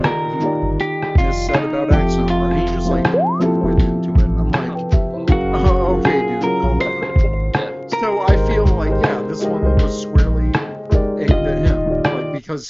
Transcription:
0.00 0.40 D#3 medium
0.00 0.41 D#4 medium
0.00 0.42 F4 medium
0.00 0.44 G4 medium
0.00 0.45 D5 medium
0.04 0.80 A#4 medium
0.04 cross-stick loud
0.04 closed hi-hat medium
0.40 1.64 D#3 medium
0.40 1.65 D#4 medium
0.40 1.66 F4 medium
0.40 shaker soft
0.44 1.66 G4 medium
0.44 1.67 D5 medium
0.62 0.77 G1 medium
0.80 1.18 G4 medium
0.80 closed hi-hat medium
1.02 cross-stick soft
1.15 1.50 F1 medium
1.15 1.48 F4 medium
1.15 kick medium
1.15 shaker soft
1.49 1.54 F4 medium
1.54 1.93 D#4 medium
1.54 cross-stick medium
1.54 closed hi-hat soft
1.90 3.00 F1 medium
1.90 2.67 F3 medium
1.90 2.68 C4 medium
1.90 2.30 G4 medium
1.90 2.69 E5 medium
1.90 kick loud
1.90 shaker medium
1.94 2.69 G4 medium
1.94 2.70 A4 medium
2.28 3.00 F4 medium
2.28 closed hi-hat medium
2.51 cross-stick soft
2.67 closed hi-hat soft
2.67 shaker soft
2.85 3.31 F3 medium
2.85 3.32 C4 medium
2.85 3.32 E4 medium
2.89 3.33 G4 medium
2.89 3.34 C5 medium
3.05 cross-stick loud
3.05 closed hi-hat medium
3.40 3.58 F3 medium
3.40 3.58 C4 medium
3.40 3.59 E4 medium
3.40 3.60 G4 medium
3.40 shaker soft
3.45 3.60 A4 medium
3.61 3.77 F1 medium
3.61 4.68 F3 medium
3.61 4.69 C4 medium
3.61 4.54 E4 medium
3.66 4.55 G4 medium
3.66 4.56 A4 medium
3.78 kick medium
3.78 closed hi-hat medium
4.15 4.50 A1 medium
4.15 kick loud
4.15 shaker soft
4.53 cross-stick medium
4.53 closed hi-hat soft
4.75 4.91 B4 soft
4.75 4.90 G5 medium
4.91 5.12 G4 medium
4.91 5.12 E5 medium
4.91 kick medium
4.91 shaker medium
5.13 5.49 E4 soft
5.13 5.48 C5 medium
5.28 6.00 F#1 loud
5.28 5.75 F#3 medium
5.28 5.76 C#4 medium
5.28 5.76 F5 medium
5.28 kick loud
5.28 closed hi-hat medium
5.32 6.06 F#4 medium
5.32 5.77 G#4 medium
5.32 5.78 A#4 medium
5.66 kick medium
5.66 closed hi-hat soft
5.66 shaker soft
5.86 6.32 F#3 medium
5.86 6.32 C#4 medium
5.86 6.33 F4 medium
5.86 6.34 G#4 medium
5.92 6.34 A#4 medium
6.05 6.43 G#4 medium
6.05 cross-stick loud
6.05 closed hi-hat medium
6.41 7.65 F#3 medium
6.41 7.66 C#4 medium
6.41 7.66 F4 medium
6.41 6.80 A#4 medium
6.41 shaker soft
6.45 7.67 G#4 medium
6.45 7.68 A#4 medium
6.63 6.77 A#1 medium
6.80 7.88 C5 medium
6.80 closed hi-hat medium
7.02 cross-stick soft
7.15 7.50 G#1 medium
7.15 kick medium
7.15 shaker soft
7.53 cross-stick loud
7.53 closed hi-hat soft
7.92 9.38 A#4 medium
7.92 shaker soft
8.27 9.00 G#1 loud
8.27 8.75 G#3 medium
8.27 8.76 D#4 medium
8.27 8.76 G4 medium
8.27 kick loud
8.27 closed hi-hat medium
8.31 8.77 A#4 medium
8.31 8.78 C5 medium
8.51 cross-stick soft
8.66 kick medium
8.66 shaker soft
8.86 9.32 G#3 medium
8.86 9.32 D#4 medium
8.86 9.33 G4 medium
8.90 9.34 A#4 medium
8.90 9.34 C5 medium
9.04 cross-stick loud
9.04 closed hi-hat medium
9.39 9.58 G#3 medium
9.39 9.58 D#4 medium
9.39 9.59 G4 medium
9.39 shaker soft
9.43 9.60 A#4 medium
9.43 9.60 D#5 medium
9.61 9.77 C2 medium
9.61 10.68 G#3 medium
9.61 10.69 D#4 medium
9.61 10.70 G4 medium
9.61 10.70 A#4 medium
9.66 10.71 C5 medium
9.77 kick medium
9.77 closed hi-hat medium
10.15 10.50 A#1 medium
10.15 kick medium
10.15 closed hi-hat soft
10.15 shaker soft
10.53 cross-stick loud
10.53 closed hi-hat medium
10.90 11.22 G#3 medium
10.90 11.23 D#4 medium
10.90 11.23 G4 medium
10.90 kick medium
10.90 shaker medium
10.94 11.24 A#4 medium
10.94 11.25 D5 medium
11.28 12.00 D#1 medium
11.28 11.75 D#3 medium
11.28 11.76 D#4 medium
11.28 11.77 F4 medium
11.28 12.05 D#5 loud
11.28 kick loud
11.28 closed hi-hat medium
11.32 11.77 G4 medium
11.32 11.78 D#5 medium
11.66 kick medium
11.66 closed hi-hat soft
11.66 shaker soft
11.86 12.31 D#3 medium
11.86 12.32 D#4 medium
11.86 12.33 F4 medium
11.90 12.33 G4 medium
11.90 12.34 D5 medium
12.04 12.39 D5 medium
12.04 cross-stick medium
12.04 closed hi-hat soft

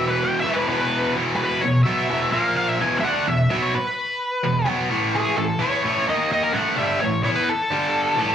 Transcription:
0.00 0.44 E2 medium
0.00 0.44 B2 medium
0.00 0.43 E3 loud
0.08 0.23 B4 loud
0.24 0.38 G5 loud
0.39 0.54 E5 medium
0.44 0.66 E2 medium
0.44 0.67 B2 medium
0.44 0.67 E3 medium
0.54 0.67 B4 medium
0.67 1.14 E2 medium
0.67 1.15 B2 medium
0.67 1.15 E3 medium
0.67 1.14 B4 medium
1.16 1.62 E2 medium
1.16 1.62 B2 loud
1.16 1.63 E3 loud
1.36 1.62 B4 medium
1.61 1.82 E2 medium
1.61 1.82 B2 medium
1.61 1.83 C#5 medium
1.83 2.09 B2 medium
1.83 2.09 F#3 medium
1.83 2.09 B3 loud
1.83 2.32 E5 medium
2.10 2.32 E2 medium
2.10 2.32 B2 loud
2.10 2.33 E3 medium
2.32 2.79 A#2 loud
2.32 2.79 F3 loud
2.32 2.80 A#3 loud
2.32 2.55 F5 loud
2.57 2.69 F5 loud
2.69 2.81 E5 medium
2.81 3.03 E2 medium
2.81 3.03 B2 loud
2.81 3.03 E3 loud
2.81 2.99 G#5 loud
2.97 3.03 E5 medium
3.03 3.26 D3 medium
3.03 3.26 A3 medium
3.03 3.26 D4 loud
3.03 3.28 F#5 loud
3.27 3.45 E2 medium
3.27 3.46 B2 medium
3.27 3.50 E5 medium
3.50 3.73 B2 loud
3.50 3.73 F#3 loud
3.50 3.74 B3 loud
3.50 3.62 E5 medium
3.62 3.74 C#5 medium
3.74 4.68 B4 medium
4.44 4.62 E2 medium
4.44 4.63 B2 medium
4.65 4.89 B2 medium
4.65 4.89 F#3 medium
4.65 4.89 B3 loud
4.90 5.36 A2 medium
4.90 5.36 E3 medium
4.90 5.37 A3 loud
5.15 5.38 G#4 medium
5.37 5.56 A2 medium
5.37 5.56 E3 medium
5.37 5.62 A4 medium
5.59 5.83 E3 medium
5.59 5.83 B3 medium
5.59 5.84 E4 medium
5.59 6.05 C#5 loud
5.84 6.07 A2 medium
5.84 6.07 E3 medium
5.84 6.07 A3 loud
6.07 6.53 D#3 medium
6.07 6.54 A#3 loud
6.07 6.54 D#4 loud
6.07 6.30 D#5 loud
6.32 6.43 D#5 loud
6.43 6.55 A#4 medium
6.53 6.77 A2 medium
6.53 6.77 E3 loud
6.53 6.77 A3 loud
6.53 6.77 F#5 loud
6.76 7.00 G2 medium
6.76 7.00 D3 medium
6.76 7.00 G3 loud
6.76 6.99 E5 loud
7.00 7.20 A2 medium
7.00 7.20 E3 medium
7.00 7.22 C#5 medium
7.23 7.47 E3 medium
7.23 7.47 B3 loud
7.23 7.48 E4 loud
7.23 7.28 C#5 medium
7.36 7.49 B4 medium
7.49 8.35 A4 medium
7.72 8.18 G2 medium
7.72 8.17 D3 medium
7.72 8.18 G3 medium
8.17 8.35 A2 medium
8.17 8.35 E3 medium
8.17 8.35 A3 medium

